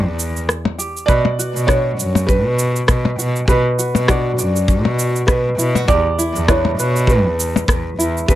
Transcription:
Already playing: ukulele E4 G4 B4 D5
0.05 cello E2
0.19 cabasa
0.36 cabasa
0.49 cross-stick, cabasa
0.65 percussion blips
0.78 ukulele G4, cabasa
0.97 cabasa
1.06 cello B2, ukulele B4, felt piano D5, kick, cabasa
1.25 percussion blips
1.39 ukulele F#4, cabasa
1.55 cello B2, cabasa
1.67 ukulele D4 F#4, felt piano C#5, kick, cross-stick, cabasa
1.98 cello F#2, cabasa
2.15 percussion blips, cabasa
2.27 felt piano B4, kick, cabasa
2.46 cello B2
2.59 cabasa
2.76 cabasa
2.88 cello B2, kick, cross-stick, cabasa
3.05 percussion blips
3.18 cello B2, ukulele F#4, cabasa
3.36 cabasa
3.48 cello B2, felt piano B4, ukulele B4, kick, cabasa
3.79 ukulele F#4, cabasa
3.95 cello B2, percussion blips, cabasa
4.07 ukulele D4 F#4 D5, felt piano F#4, kick, cross-stick, cabasa
4.38 cello F#2, ukulele D5, cabasa
4.56 cabasa
4.68 kick, cabasa
4.85 cello B2, percussion blips
4.99 cabasa
5.16 cabasa
5.27 cello B2, felt piano B4, kick, cross-stick, cabasa
5.58 cello B2, ukulele E4, cabasa
5.75 ukulele F#4, percussion blips, cabasa
5.88 cello E2, ukulele G4, felt piano D5, kick, cabasa
6.18 ukulele E4, cabasa
6.34 cello E2, cabasa
6.48 ukulele D4 E4 B4, felt piano C#5, kick, cross-stick, cabasa
6.65 percussion blips
6.78 cello B2, ukulele B4, cabasa
6.96 cabasa
7.07 felt piano B4, kick, cabasa
7.25 cello E2
7.40 cabasa
7.56 percussion blips, cabasa
7.68 cello E2, kick, cross-stick, cabasa
7.98 cello E2, ukulele E4, cabasa
8.17 cabasa
8.28 cello E2, felt piano B4, kick, cabasa

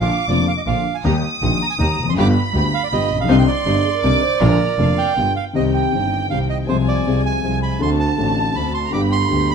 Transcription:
Already playing: bandoneon F5, violin section D6
0.28 double bass F1, grand piano F1 F2 D3 F3 A#3 F4, string section A#3 D4 F4, bandoneon D5
0.48 bandoneon F5
0.57 bandoneon D#5
0.66 double bass A#1, grand piano A#1 A#2 D3 F3 A#3 F4, string section A#3 D4 F4, bandoneon F5
0.95 bandoneon G#5
1.04 double bass D#2, grand piano D#2 D#3 G3 A#3 G4, string section A#3 D#4 G4, bandoneon A#5, violin section D#6
1.42 double bass A#1, grand piano A#1 A#2 D#3 G3 A#3 G4, string section A#3 D#4 G4
1.62 bandoneon A#5
1.70 bandoneon G#5
1.79 grand piano D#2 D#3 G3 A#3 G4, double bass D#2, string section A#3 D#4 G4, bandoneon A#5
1.98 double bass F1
2.03 grand piano E2
2.09 grand piano F2, bandoneon C6
2.14 double bass G1, grand piano F#2, string section B3 F4 G4, violin section B5
2.18 grand piano G1 G2 D3 G3 B3 F4, bandoneon D6
2.54 double bass D2, grand piano D2 D3 G3 B3 F4, string section B3 F4 G4
2.74 bandoneon F5
2.84 bandoneon D5
2.92 double bass G1, grand piano G1 G2 D3 G3 B3 F4, string section B3 F4 G4, bandoneon D#5
3.11 double bass A#1
3.15 grand piano A1
3.20 grand piano A#1, bandoneon F5
3.24 grand piano B1, double bass C2
3.29 grand piano C2 C3 D3 G3 C4 D#4, string section C4 D4 D#4, violin section C6
3.39 bandoneon G5
3.48 bandoneon D5
3.66 grand piano G1 G2 D3 G3 C4 D#4, double bass G1, string section C4 D4 D#4
3.85 flute G#4
3.94 flute A#4
4.03 double bass C2, grand piano C2 C3 D3 G3 C4 D#4, string section C4 D4 D#4, violin section D6
4.22 flute C5
4.40 grand piano A#1 A#2 D3 F3 A#3 F4, double bass A#1, string section A#3 D4 F4, flute D5, violin section A#5
4.50 flute A#4
4.78 grand piano F1 F2 D3 F3 A#3 F4, double bass F1, string section A#3 D4 F4, violin section F5
4.98 bandoneon G5
5.16 grand piano G1 G2 D3 G3 B3 F4, double bass G1, string section G3 B3 F4, violin section G5
5.36 bandoneon F5
5.53 grand piano C2 C3 D#3 G3 C4 G4, double bass C2, string section G3 C4 D#4, bandoneon D#5, violin section G5
5.74 bandoneon G5
5.92 double bass G1, grand piano G1 G2 D#3 G3 C4, string section G3 C4 D#4
6.30 double bass C2, grand piano C2 C3 D#3 G3 C4, string section G3 C4 D#4, bandoneon F5
6.34 grand piano G4
6.50 bandoneon D#5
6.61 violin section G5
6.67 double bass C2, grand piano C2 C3 F3 G#3 C4, string section G#3 C4 F4, bandoneon C5, violin section G#5
6.71 grand piano G#4
6.88 bandoneon D5
7.04 double bass C2, grand piano C2 C3 F3 G#3 C4, string section G#3 C4 F4
7.09 grand piano G#4
7.26 bandoneon G#5
7.41 double bass C2, grand piano C2 C3 F3 G#3 C4, string section G#3 C4 F4
7.46 grand piano G#4
7.63 bandoneon B5
7.80 double bass D2, grand piano D2 D3 A3 C4 F#4, string section C4 D4 F#4, violin section A5, bandoneon C6
7.99 bandoneon A5
8.16 grand piano A1 A2 D3 A3 C4 F#4, double bass A1, string section C4 D4 F#4
8.54 grand piano D2 D3 A3 C4 F#4, double bass D2, string section C4 D4 F#4, bandoneon B5
8.74 bandoneon C6
8.86 violin section A#5
8.91 grand piano G1 G2 D3 G3 B3 G4, double bass G1, string section B3 D4 G4, violin section B5, bandoneon D6
9.12 bandoneon C6
9.29 double bass D2, grand piano D2 D3 G3 B3 G4, string section B3 D4 G4
9.51 bandoneon B5

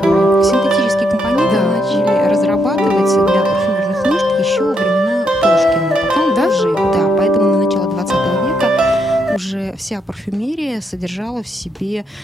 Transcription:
Already playing: hammered dulcimer E3
0.00 hammered dulcimer G3, xiao G4, pipa G4
0.49 xiao C5, pipa C5
0.66 xiao D5
0.71 pipa D5
1.17 xiao D5, pipa D5
1.35 hammered dulcimer C3, xiao C5, pipa C5
1.55 hammered dulcimer G3
1.74 hammered dulcimer C4
1.90 hammered dulcimer D4
2.07 hammered dulcimer G4, pipa A4
2.75 hammered dulcimer G3, xiao G4, pipa G4
2.82 xiao A4
2.90 pipa G4, xiao G4
3.27 xiao C5, pipa C5
3.43 xiao D5, pipa D5
3.94 xiao C5
4.05 pipa D5
4.09 xiao C5, pipa C5
4.57 xiao A4
4.75 xiao D5, pipa D5
5.26 xiao C5, pipa C5
5.42 hammered dulcimer E3, xiao E5, pipa E5
5.91 xiao D5
5.95 pipa D5
6.09 xiao C5, pipa C5
6.59 xiao A4
6.74 hammered dulcimer G3, xiao G4, pipa G4
6.94 hammered dulcimer D4
8.08 hammered dulcimer C3, pipa C5, xiao C5
8.42 pipa A4
8.60 pipa D5, xiao D5
8.77 xiao E5, pipa E5
9.28 xiao D5

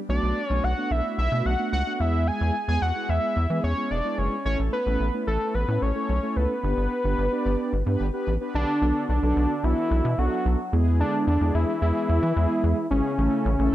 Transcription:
0.09 analog synth bass B1, analog polysynth A3 B3 D4 F#4, analog synth lead D5
0.23 analog synth bass B1
0.46 analog synth bass B1, analog polysynth A3 B3 D4 F#4, analog synth lead C#5
0.64 analog synth bass B1, analog synth lead F#5
0.77 analog polysynth A3 B3 D4 F#4
0.91 analog synth bass B1, analog synth lead E5
1.18 analog synth bass B1, analog synth lead E5
1.32 analog synth bass B2, analog polysynth A3 B3 D4 F#4
1.46 analog synth bass B1, analog synth lead F#5
1.59 analog polysynth A3 B3 D4 F#4
1.73 analog synth bass C#2, analog synth lead F#5
1.86 analog polysynth A3 B3 D4 F#4
1.93 analog synth lead F#5
2.00 analog synth bass E2, analog polysynth G#3 B3 E4 G#4, analog synth lead E5
2.27 analog synth lead G#5
2.41 analog synth bass E2
2.68 analog synth bass E2, analog polysynth G#3 B3 E4 G#4, analog synth lead G#5
2.82 analog synth bass E2, analog synth lead F#5
2.95 analog polysynth G#3 B3 E4 G#4
3.09 analog synth bass E2, analog synth lead E5
3.36 analog synth bass E2
3.50 analog synth bass E3, analog polysynth G#3 B3 E4 G#4
3.64 analog synth bass E2, analog synth lead C#5
3.77 analog polysynth G#3 B3 E4 G#4
3.91 analog synth bass E1, analog synth lead D5
4.04 analog polysynth G#3 B3 E4 G#4
4.18 analog synth bass F#1, analog synth lead C#5
4.45 analog synth bass A1, analog polysynth A3 C#4 E4 A4, analog synth lead C#5
4.59 analog synth bass A1
4.73 analog synth lead B4
4.86 analog synth bass A1, analog polysynth A3 C#4 E4 A4
5.00 analog synth bass A1
5.13 analog polysynth A3 C#4 E4 B4
5.27 analog synth bass A1, analog synth lead A4
5.55 analog synth bass A1, analog synth lead B4
5.68 analog synth bass A2, analog polysynth A3 C#4 E4 A4
5.82 analog synth bass A1, analog synth lead C#5
5.95 analog polysynth A3 C#4 E4 A4
6.09 analog synth bass B1
6.23 analog polysynth A3 C#4 E4 A4
6.36 analog synth bass C#2, analog synth lead B4
6.63 analog synth bass G1, analog polysynth B3 D4 G4 B4
6.77 analog synth bass G1
7.04 analog synth bass G1, analog polysynth B3 D4 G4 B4
7.18 analog synth bass G1
7.32 analog polysynth B3 D4 G4 D5
7.46 analog synth bass G1
7.73 analog synth bass G1
7.86 analog synth bass G2, analog polysynth B3 D4 G4 B4
8.00 analog synth bass G1
8.13 analog polysynth B3 D4 G4 B4
8.27 analog synth bass A1
8.41 analog polysynth B3 D4 G4 B4
8.55 analog synth bass B1, analog synth lead D4
8.82 analog synth bass B1, analog polysynth B3 D4 F#4 A4
9.09 analog synth bass B1, analog synth lead D4
9.23 analog synth bass B1, analog polysynth B3 D4 F#4 A4
9.36 analog synth bass B1
9.64 analog synth bass B1, analog polysynth B3 D4 F#4 A4, analog synth lead E4
9.91 analog synth bass B1
10.05 analog synth bass B2
10.18 analog synth bass B1, analog polysynth B3 D4 F#4 A4, analog synth lead F#4
10.46 analog synth bass B1
10.73 analog synth bass E2, analog polysynth G#3 B3 E4 G#4
11.00 analog synth lead D4
11.27 analog synth bass E2, analog synth lead D4
11.41 analog synth bass E2, analog polysynth G#3 B3 E4 G#4
11.55 analog synth bass E2, analog synth lead E4
11.82 analog synth bass E2, analog polysynth G#3 B3 E4 G#4, analog synth lead E4
12.09 analog synth bass E2
12.23 analog synth bass E3
12.36 analog synth bass E2, analog polysynth G#3 B3 E4 G#4
12.64 analog synth bass E2
12.91 analog synth bass G#1, analog polysynth G#3 B3 E4 G#4, analog synth lead C#4
13.18 analog synth bass A1, analog polysynth A3 C#4 E4 A4
13.45 analog synth bass A1
13.59 analog synth bass A1, analog polysynth A3 C#4 E4 A4

